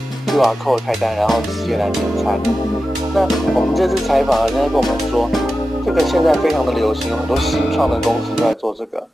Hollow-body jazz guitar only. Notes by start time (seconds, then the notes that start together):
0.28 G#3 D4 G4
1.28 D#3 A3 D4
1.96 D#3 A3 D4
3.47 D#3 A3 D4
5.33 G#3 D4 G4
6.35 G#3 D4 G4
7.53 D#3 A3 D4
8.38 D#3 A3 D4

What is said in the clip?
QR code 菜单，然后直接是来点餐。嗯哼，那我们这次采访啊，人家跟我们说，这个现在非常的流行，有很多新创的公司都在做这个。